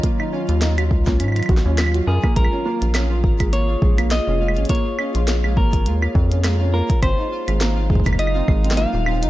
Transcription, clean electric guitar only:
X:1
M:4/4
L:1/8
Q:"Swing 16ths" 1/4=103
K:Bbm
V:1 name="Clean electric guitar"
d6 z A | B4 d2 e2 | d3 B3 z B | c4 e2 f2 |]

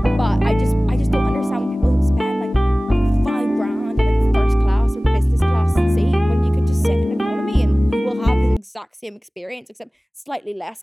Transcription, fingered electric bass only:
X:1
M:4/4
L:1/16
Q:"Swing 16ths" 1/4=84
K:Eblyd
V:1 name="Fingered electric bass" clef=bass
A,,,6- A,,, z3 ^C,,2 z2 =B,,, z | G,,,2 z4 A,,,4- A,,, z C,,2 =E,,2 | E,,6- E,, z3 _D,,2 z2 C,,2 |]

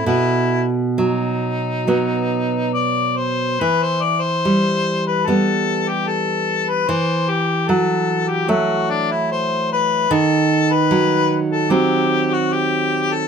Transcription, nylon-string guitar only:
X:1
M:4/4
L:1/8
Q:1/4=74
K:Em
V:1 name="Nylon-string guitar" clef=bass
B,,2 F,2 [F,B,]4 | E,2 G,2 [G,B,]4 | E,2 F,2 [F,A,]4 | ^D,2 F,2 [F,C]4 |]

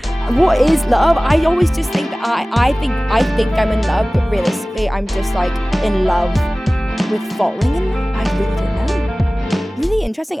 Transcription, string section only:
X:1
M:4/4
L:1/16
Q:"Swing 16ths" 1/4=95
K:Gdor
V:1 name="String section"
[A,EFG]6 [F,A,EG]4- [F,A,EG] [A,EFG]4- [A,EFG] | [G,,B,CFA]3 [G,,B,CFA] [G,,F,B,CA]6 z [G,,B,CFA]3 z2 | [A,EFG]6 [F,A,EG]4- [F,A,EG] [A,EFG]4- [A,EFG] | [G,,B,CFA]3 [G,,B,CFA] [F,B,CA]6 z [G,,B,CFA]3 z2 |]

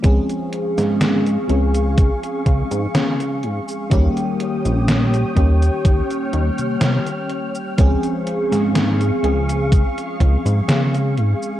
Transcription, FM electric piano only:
X:1
M:4/4
L:1/8
Q:1/4=62
K:Dblyd
V:1 name="FM electric piano"
[F,A,CDA]3 [F,A,CDA]4- [F,A,CDA] | [E,G,B,DG]3 [E,G,B,DG]4- [E,G,B,DG] | [F,A,CDA]3 [F,A,CDA]4- [F,A,CDA] |]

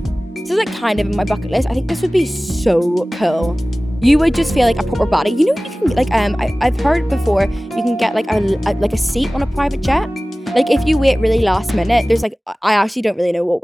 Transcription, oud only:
X:1
M:4/4
L:1/8
Q:1/4=98
K:Ebm
V:1 name="Oud"
z8 | z6 =c2 | B2 A2 G2 B G- | G F2 E3 E2 |
G2 F E4- E |]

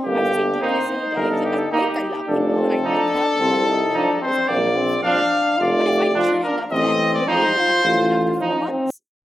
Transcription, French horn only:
X:1
M:4/4
L:1/8
Q:1/4=108
K:Fmix
V:1 name="French horn"
B, D C E3 E z | D C D2 C E D C | B, C D2 F G F D | C2 E F F2 E C |]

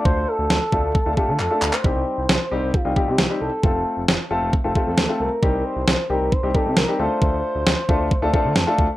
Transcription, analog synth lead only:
X:1
M:4/4
L:1/16
Q:1/4=134
K:Cdor
V:1 name="Analog synth lead"
c2 A8 G A A3 c | c8 F3 G3 A2- | A2 z8 G A A2 B2- | B2 c4 B2 c2 A2 B2 c2 |
c12 z4 |]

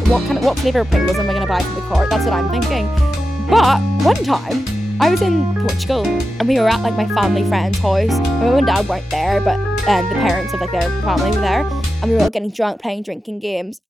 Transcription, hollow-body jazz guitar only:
X:1
M:4/4
L:1/8
Q:"Swing" 1/4=117
K:Eb
V:1 name="Hollow-body jazz guitar"
[F,A,D] z2 [F,A,D] z4 | [E,B,_DG] z4 [E,B,DG] z2 | z6 z [A,DF] | z4 [A,DF] z2 [E,B,_DG]- |
[E,B,_DG]2 z4 z [E,B,DG] | z6 z [F,A,D] |]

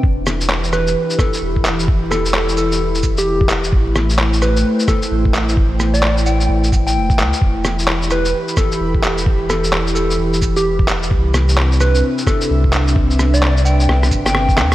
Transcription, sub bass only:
X:1
M:4/4
L:1/16
Q:"Swing 16ths" 1/4=130
K:Em
V:1 name="Sub bass" clef=bass
E,,,8 z4 E,,,4 | E,,,8 E,,,2 E,,,6 | A,,,8 z4 A,,,4 | A,,,8 A,,,4 E,,,2 D,, z |
E,,,8 z4 E,,,4 | E,,,8 E,,,2 E,,,6 | C,,8 z4 C,,4 | C,,8 C,,2 G,,,4 E,, z |]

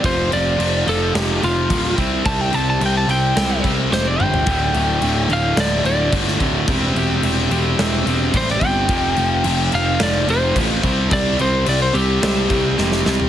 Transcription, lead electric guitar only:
X:1
M:4/4
L:1/16
Q:1/4=108
K:Cmix
V:1 name="Lead electric guitar"
c2 d4 A2 G2 F4 z2 | a g a a g a g4 z2 c d g2- | g6 f2 d2 d2 z4 | z12 c d g2- |
g6 f2 d2 c2 z4 | d2 c2 d c G8- G2 |]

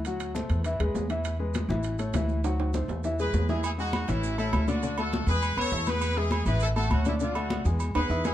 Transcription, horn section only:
X:1
M:4/4
L:1/8
Q:1/4=202
K:E
V:1 name="Horn section"
z8 | z8 | z4 z [GB]2 [EG] | [EG] [DF]2 [CE]2 [CE]2 [=DF]- |
[=DF] [FA]2 [GB]2 [Ac]2 [GB]- | [GB] [EG]2 [GB] [EA] [FA] [CF] [CE] | [=DF]3 z2 [GB]2 [EG] |]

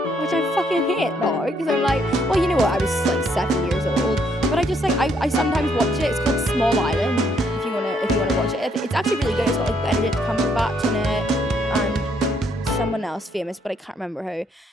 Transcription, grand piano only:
X:1
M:4/4
L:1/8
Q:"Swing" 1/4=131
K:A
V:1 name="Grand piano"
z [CEA] z [CEA] z [G,DEFc] z [G,DEFc] | z [A,CEFB] z [A,CEFc] z [A,CEFB] z [A,CEFA] | z [A,CDFc] z [A,CDFG] z [A,CDFc] z [A,CDFc] | z [G,DEFB] z [G,DEFd] z [G,DEFd] z [G,DEFB] |
z3 [A,CEGc] [A,CEGc] z3 | z [G,DEFB] z [G,DEFG] z [G,DEFB] z [G,DEFB] | z [A,CEGB] z [A,CEGB] z [A,CEGc] z [A,CGB] | z8 |]
V:2 name="Grand piano" clef=bass
E,3 z E,3 z | A,,3 z4 z | D,3 z4 z | E,3 z4 z |
z8 | E,3 z4 z | A,,3 z4 A,,, | z8 |]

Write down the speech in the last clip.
which I fucking hate now because I'm like, well, you know what? I was like seven years old, but I just like, I, I sometimes watch it. It's called Small Island. If you want to, if you want to watch it, it's actually really good. It's got like Benedict Cumberbatch in it and someone else famous, but I can't remember who.